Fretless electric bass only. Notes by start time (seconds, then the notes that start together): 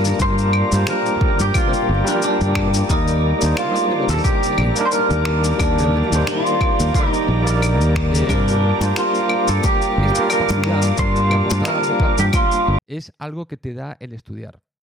Already playing: G2
0.20 G2
0.72 G2
1.39 G2
1.89 G1
2.41 G2
2.90 D#2
3.42 D#2
4.09 D#2
4.58 A#1
5.10 D#2
5.60 D#2
6.12 D#2
6.80 D#2
7.28 A#1
7.80 D#2
8.29 G2
8.81 G2
9.49 G2
9.98 G1
10.50 G2
10.98 G2
11.51 G2
12.19 G2
12.68 G1